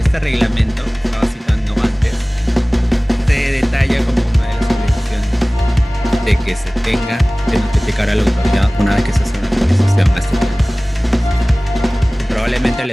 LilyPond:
<<
  \new Staff \with { instrumentName = "String section" } { \time 4/4 \key g \minor \tempo 4 = 168 r1 | r1 | r1 | <d' f' g' bes' f''>2~ <d' f' g' bes' f''>8 r8. <d' f' g' bes' f''>8. |
<d' f' g' bes' f''>2~ <d' f' g' bes' f''>8 r8. <d' f' g' bes' f''>8. | <d' f' g' bes' f''>2~ <d' f' g' bes' f''>8 r8. <d' f' g' bes' f''>8. | <d' f' g' bes' f''>2~ <d' f' g' bes' f''>8 r8. <d' f' g' bes' f''>8. | <d' f' g' bes' f''>2~ <d' f' g' bes' f''>8 r8. <d' f' g' bes' f''>8. |
<d' f' g' bes' f''>2~ <d' f' g' bes' f''>8 r8. <d' f' g' bes' f''>8. | }
  \new Staff \with { instrumentName = "Sub bass" } { \clef bass \time 4/4 \key g \minor g,,2 f,,4. r8 | g,,2~ g,,8 bes,,4 bes,,8 | g,,2 bes,,8. a,,4~ a,,16 | g,,2~ g,,8 bes,,4 bes,,8 |
g,,2 f,,4. r8 | g,,2~ g,,8 bes,,4 bes,,8 | g,,2 f,,8 d,,16 g,4~ g,16 | g,,2~ g,,8 bes,,4 bes,,8 |
g,,2 f,,4. r8 | }
  \new DrumStaff \with { instrumentName = "Drums" } \drummode { \time 4/4 <bd cymr>8 cymr16 sn16 <cymr sn>16 sn16 <bd cymr>16 sn16 cymr16 sn16 cymr16 sn16 cymr16 sn16 cymr16 sn16 | <bd cymr>16 cymr16 cymr16 sn16 <cymr sn>16 sn16 <hho bd>16 sn16 cymr8 cymr16 sn16 <cymr sn>8 <cymr sn>16 sn16 | <cymr sn>8 <cymr sn>16 sn16 <hho bd>16 sn16 cymr8 <cymr sn>16 sn16 <bd cymr>16 <cymr sn>16 <cymr sn>16 sn16 <cymr sn>16 sn16 | <hh bd cymr>16 cymr16 <hh cymr>16 sn16 <hh cymr sn>16 <hh sn>16 <hh hho bd>16 <hh sn>16 <hh cymr>8 <hh cymr>16 sn16 <hh cymr sn>8 <hh cymr sn>16 sn16 |
<hh bd cymr>8 <hh cymr>16 sn16 <hh cymr sn>16 sn16 <hho bd cymr>16 sn16 <hh cymr>8 <hh cymr>16 sn16 <hh cymr sn>16 <hh sn>16 <hh cymr>16 sn16 | <hh bd cymr>16 cymr16 <hh cymr>16 sn16 <hh cymr sn>16 <hh sn>16 <hh hho bd>16 <hh sn>16 <hh cymr>8 <hh cymr>16 sn16 <hh cymr sn>8 <hh cymr sn>16 <cymr sn>16 | <hh bd cymr>8 <hh cymr>16 sn16 <hh cymr sn>16 sn16 <hho bd cymr>16 sn16 <hh cymr>16 sn16 <hh cymr sn>32 <cymr sn>32 <cymr sn>16 <hh cymr sn>16 sn16 <hh cymr>16 sn16 | <hh bd cymr>16 cymr16 <hh cymr>16 sn16 <hh cymr sn>16 <hh sn>16 <hh hho bd>16 <hh sn>16 <hh cymr>8 <hh cymr>16 sn16 <hh cymr sn>8 <hh cymr sn>16 sn16 |
<hh bd cymr>8 <hh cymr>16 sn16 <hh cymr sn>16 sn16 <hho bd cymr>16 sn16 <hh cymr>16 sn16 <hh cymr>16 sn16 <hh cymr sn>16 <hh sn>16 <hh cymr>8 | }
>>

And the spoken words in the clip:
este reglamento que estaba citando antes, se detalla como una de las obligaciones de que se tenga que notificar a la autoridad una vez que se hace una actualización a este plan de contingencia que probablemente la